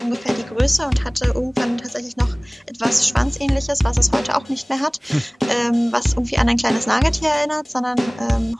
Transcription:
0.13 snare soft
0.28 snare loud
0.28 closed hi-hat loud
0.60 kick medium
0.60 open hi-hat medium
0.92 kick medium
0.92 closed hi-hat medium
1.24 kick medium
1.24 closed hi-hat medium
1.56 snare loud
1.56 closed hi-hat medium
1.89 closed hi-hat medium
2.20 kick loud
2.20 closed hi-hat medium
2.52 closed hi-hat medium
2.84 snare loud
2.84 closed hi-hat loud
3.16 kick loud
3.16 open hi-hat medium
3.49 kick medium
3.49 closed hi-hat medium
3.80 kick medium
3.80 closed hi-hat medium
3.97 kick loud
4.13 snare loud
4.13 closed hi-hat medium
4.45 open hi-hat medium
4.77 closed hi-hat medium
5.09 snare soft
5.09 closed hi-hat medium
5.41 snare loud
5.41 closed hi-hat loud
5.73 open hi-hat medium
6.05 kick medium
6.05 closed hi-hat medium
6.37 kick medium
6.37 closed hi-hat medium
6.69 snare loud
6.69 closed hi-hat medium
7.02 kick loud
7.02 open hi-hat medium
7.34 closed hi-hat medium
7.65 closed hi-hat medium
7.97 snare loud
7.97 closed hi-hat loud
8.29 kick medium
8.29 open hi-hat medium

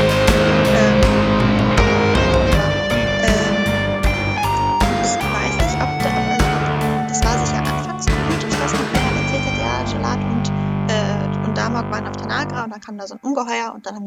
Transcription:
0.00 0.24 G#1 loud
0.00 0.28 G#2 loud
0.00 0.28 D#3 loud
0.00 0.28 G#3 loud
0.00 2.51 G#3 medium
0.00 2.50 C4 medium
0.00 2.50 D#4 medium
0.00 1.73 C5 medium
0.00 2.50 C5 medium
0.09 snare soft
0.09 closed hi-hat medium
0.28 0.61 D#2 loud
0.28 0.64 G#2 medium
0.28 0.65 D#3 medium
0.28 0.65 G#3 loud
0.28 kick loud
0.28 snare loud
0.28 closed hi-hat loud
0.65 0.99 C2 medium
0.65 1.02 G#2 medium
0.65 1.03 D#3 loud
0.65 1.03 G#3 medium
0.65 closed hi-hat medium
1.03 1.69 G#1 loud
1.03 1.77 G#2 medium
1.03 1.78 D#3 loud
1.03 1.78 G#3 loud
1.03 kick loud
1.03 snare medium
1.40 high tom medium
1.59 high tom medium
1.77 2.11 G#2 loud
1.77 2.14 G#2 medium
1.77 2.15 D#3 medium
1.77 2.15 G#3 medium
1.77 2.15 A#4 medium
1.77 kick loud
1.77 mid tom medium
2.15 2.48 F#1 loud
2.15 2.51 G#2 medium
2.15 2.51 D#3 medium
2.15 2.52 G#3 loud
2.15 2.54 C5 medium
2.15 floor tom loud
2.34 floor tom loud
2.52 2.77 G1 medium
2.52 4.43 G2 medium
2.52 2.89 D5 medium
2.52 kick loud
2.52 closed hi-hat medium
2.90 3.16 G1 medium
2.90 3.66 A#3 medium
2.90 4.09 D5 medium
2.90 closed hi-hat medium
3.28 3.53 G1 medium
3.28 5.21 G3 medium
3.28 kick loud
3.28 snare loud
3.28 closed hi-hat medium
3.66 3.91 G1 medium
3.66 4.80 A#3 medium
3.66 closed hi-hat medium
4.03 4.29 G1 medium
4.03 7.23 D4 medium
4.03 4.37 G5 loud
4.03 kick medium
4.03 closed hi-hat medium
4.38 4.44 G#5 medium
4.43 4.69 G1 medium
4.43 5.20 G4 medium
4.43 4.84 A#5 medium
4.43 closed hi-hat medium
4.80 5.07 G1 medium
4.80 5.60 A#3 medium
4.80 5.21 F5 medium
4.80 kick loud
4.80 snare loud
4.80 closed hi-hat medium
5.21 5.60 C#2 medium
5.21 5.61 G4 medium
5.21 5.60 G5 medium
5.21 closed hi-hat medium
5.60 5.86 D2 medium
5.60 6.39 D3 medium
5.60 8.04 F#5 medium
5.60 kick medium
5.60 closed hi-hat medium
6.00 6.26 B1 medium
6.00 6.80 A3 medium
6.00 closed hi-hat medium
6.39 6.94 D2 medium
6.39 8.51 D3 medium
6.39 kick loud
6.39 snare loud
6.39 closed hi-hat medium
6.81 8.06 A3 medium
6.81 closed hi-hat medium
7.22 7.78 D2 medium
7.22 8.95 D4 medium
7.22 kick medium
7.22 snare soft
7.22 closed hi-hat medium
7.65 8.49 F#4 medium
7.65 closed hi-hat medium
8.07 8.36 D2 medium
8.07 8.95 A3 medium
8.07 kick medium
8.07 snare soft
8.30 snare soft
8.50 8.80 D2 medium
8.50 8.95 F#4 medium
8.50 snare medium
8.73 snare medium
8.93 12.55 G1 medium
8.93 12.57 G2 medium
8.93 12.58 D3 medium
8.93 12.59 G3 medium
8.93 12.60 A#3 medium
8.93 12.61 D4 medium
8.93 12.54 G5 medium
8.93 snare medium
8.93 floor tom medium
8.93 ride bell medium
8.98 12.61 G4 medium

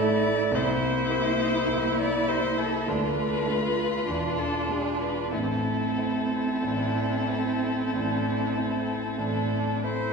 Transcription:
0.00 0.56 A1 soft
0.00 0.56 A2 medium
0.00 0.50 A3 medium
0.00 0.56 A3 soft
0.00 0.51 E4 medium
0.00 0.56 E4 soft
0.00 0.55 A4 soft
0.00 0.57 D5 medium
0.52 1.08 C2 medium
0.52 1.08 C3 soft
0.52 2.84 A#3 medium
0.52 2.83 E4 medium
0.52 2.90 E4 medium
0.52 1.98 C5 medium
1.09 1.64 A#3 soft
1.09 1.64 E4 soft
1.09 1.64 G4 soft
1.68 2.25 C2 soft
1.68 2.26 C3 soft
1.99 2.30 D5 medium
2.28 2.83 A#3 soft
2.28 2.84 E4 soft
2.28 2.84 G4 soft
2.28 2.59 C5 medium
2.58 2.90 A4 medium
2.86 3.46 D2 soft
2.86 3.46 D3 soft
2.86 4.05 A3 soft
2.86 3.49 D4 soft
2.86 5.28 F4 soft
2.86 4.40 B4 medium
3.47 4.04 A3 soft
3.47 4.04 D4 soft
3.47 4.07 F4 soft
3.47 4.04 F4 soft
4.07 4.67 E1 soft
4.07 4.67 E2 soft
4.07 5.28 D4 soft
4.07 5.36 D4 soft
4.39 4.72 A4 medium
4.69 5.28 G#3 soft
4.69 5.28 D4 soft
4.69 5.29 F4 soft
4.69 5.02 G#4 soft
5.01 5.33 B4 medium
5.32 5.96 A1 soft
5.32 5.96 A2 soft
5.32 10.12 C4 soft
5.32 6.52 C4 soft
5.32 10.12 E4 soft
5.32 9.80 A4 medium
5.98 6.59 A3 soft
5.98 6.60 C4 soft
5.98 6.60 E4 soft
6.64 7.27 A1 soft
6.64 7.27 A2 soft
6.64 7.32 D4 soft
7.29 7.88 A3 soft
7.29 7.89 C4 soft
7.29 7.96 C4 soft
7.29 7.89 E4 soft
7.93 8.53 A1 soft
7.93 8.54 A2 soft
7.93 8.57 D4 soft
8.55 9.15 A3 soft
8.55 9.20 C4 soft
8.55 9.15 C4 soft
8.55 9.15 E4 soft
9.18 9.82 A1 soft
9.18 9.82 A2 soft
9.18 9.85 D4 soft
9.83 10.12 A3 soft
9.83 10.12 C4 soft
9.83 10.12 E4 soft
9.83 10.12 C5 medium

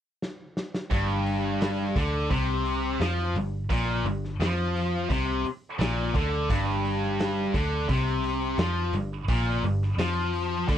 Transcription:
0.22 snare medium
0.57 snare medium
0.74 snare medium
0.91 1.92 G1 medium
0.91 1.95 G2 loud
0.91 kick loud
0.91 open hi-hat medium
1.26 open hi-hat soft
1.61 snare loud
1.61 open hi-hat medium
1.96 2.28 D2 medium
1.96 2.30 D3 loud
1.96 kick loud
1.96 open hi-hat medium
2.31 2.96 C2 medium
2.31 2.99 C3 loud
2.31 kick loud
2.31 open hi-hat medium
2.66 open hi-hat medium
3.00 3.33 F2 loud
3.00 3.35 F3 loud
3.00 snare loud
3.00 open hi-hat medium
3.34 3.67 G1 medium
3.34 3.63 G2 medium
3.34 open hi-hat medium
3.70 4.03 A#1 medium
3.70 4.04 A#2 loud
3.70 kick loud
3.70 open hi-hat medium
4.05 4.37 G1 medium
4.05 4.33 G2 medium
4.05 open hi-hat soft
4.24 snare soft
4.40 5.06 F2 medium
4.40 5.09 F3 loud
4.40 snare loud
4.40 open hi-hat medium
4.76 open hi-hat medium
5.10 5.42 C2 medium
5.10 5.44 C3 loud
5.10 kick loud
5.10 open hi-hat medium
5.44 muted picked electric bass stroke soft
5.44 muted distorted electric guitar stroke medium
5.44 open hi-hat soft
5.79 6.12 A#1 loud
5.79 6.14 A#2 loud
5.79 snare loud
5.79 open hi-hat medium
6.14 6.47 D2 medium
6.14 6.49 D3 loud
6.14 kick medium
6.14 open hi-hat soft
6.49 7.50 G1 medium
6.49 7.53 G2 loud
6.49 kick loud
6.49 open hi-hat medium
6.85 open hi-hat medium
7.03 snare soft
7.19 snare loud
7.19 open hi-hat medium
7.54 7.87 D2 medium
7.54 7.88 D3 loud
7.54 kick loud
7.54 open hi-hat medium
7.89 8.55 C2 medium
7.89 8.58 C3 loud
7.89 kick loud
7.89 open hi-hat medium
8.24 open hi-hat medium
8.58 8.91 F2 loud
8.58 8.93 F3 loud
8.58 snare loud
8.58 open hi-hat medium
8.93 9.26 G1 medium
8.93 9.22 G2 medium
8.93 open hi-hat medium
9.28 9.61 A#1 medium
9.28 9.63 A#2 loud
9.28 kick loud
9.28 open hi-hat medium
9.63 9.96 G1 medium
9.63 9.92 G2 medium
9.63 open hi-hat medium
9.82 snare soft
9.97 10.64 F2 medium
9.97 10.67 F3 medium
9.97 snare loud
9.97 open hi-hat medium
10.34 open hi-hat medium
10.68 10.77 D2 medium
10.68 10.77 D3 medium
10.68 kick loud
10.68 open hi-hat medium

